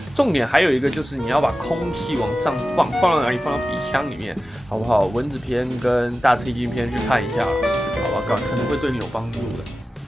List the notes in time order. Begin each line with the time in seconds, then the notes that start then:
Already playing: G2
0.02 closed hi-hat
0.22 open hi-hat
0.33 F#2, kick, open hi-hat
0.65 closed hi-hat
0.85 snare, open hi-hat
0.97 C#2, kick, open hi-hat
1.19 C#3 A#4
1.29 C#2 G3 A#3 C#4 E4, closed hi-hat
1.48 E3 C#5, kick, open hi-hat
1.61 B1 D#3 F#3 A#3 C#4 D#4 B4, kick, open hi-hat
1.82 C#3 A#4, kick
1.95 closed hi-hat
2.14 D#3 B4, snare, open hi-hat
2.26 F#1, kick, open hi-hat
2.48 F#3 D#5
2.58 F#3 A#3 C#4 D#4, closed hi-hat
2.79 muted upright bass stroke
2.90 G#1 A#3 F#5, kick, open hi-hat
3.22 F#3 D5, closed hi-hat
3.42 F#3 A#3 C4 D#4 D#5, open hi-hat
3.54 D#2, kick, open hi-hat
3.86 D2, closed hi-hat
4.19 G2, kick, open hi-hat
4.52 closed hi-hat
4.72 F#3 A3 B3 D4, open hi-hat
4.84 D2, kick, open hi-hat
5.16 closed hi-hat
5.36 muted upright bass stroke, open hi-hat
5.48 G1, kick, open hi-hat
5.69 snare
5.81 closed hi-hat
6.13 D2, kick, open hi-hat
6.34 F#3 A3 B3 D4
6.45 D2, closed hi-hat
6.65 C2 E3 G3 B3 D4, open hi-hat
6.77 C2, kick, ride
6.89 B2 G#4
6.97 C3 A4, snare, ride
7.09 C#2, hi-hat pedal
7.29 E3 B4, muted upright bass stroke, ride
7.41 C2, kick, ride
7.52 B1
7.61 G1 G3 D5, snare
7.73 B1 G3 B3 C4 D4 E4, kick, hi-hat pedal, ride
7.93 E3 C5, kick, ride
8.05 A1, kick, ride
8.26 D3 G3 A3 B3 C4 E4 B4
8.37 C2 E3, kick, hi-hat pedal, ride
8.41 C5
8.57 F#3 A#3 C4 D4 F4, snare, ride
8.69 D2, kick, ride
9.01 A#1, kick, hi-hat pedal, ride
9.33 G1 G3 A3 B3 D4 F#4, kick, ride
9.66 A1, kick, hi-hat pedal, ride